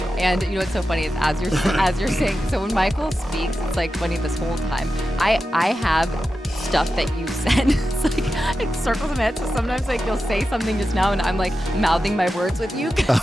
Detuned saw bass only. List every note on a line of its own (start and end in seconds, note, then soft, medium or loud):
0.61 1.01 A#1 loud
1.03 1.85 D#1 loud
1.86 2.29 D#1 loud
2.29 2.47 D1 loud
3.95 4.35 A#1 loud
4.37 5.18 D#1 loud
5.82 6.12 D#1 loud
7.28 7.68 A#1 loud
7.70 8.52 D#1 loud
8.53 9.14 D#1 loud
10.61 11.01 A#1 loud
11.03 11.85 D#1 loud
11.86 12.06 D#1 loud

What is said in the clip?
And you know what's so funny is as you're as you're saying so when Michael speaks, it's like funny this whole time. I I have stuff that you've said. It's like it circles in my head. So sometimes like you'll say something just now and I'm like mouthing my words with you. Oh, 'cause-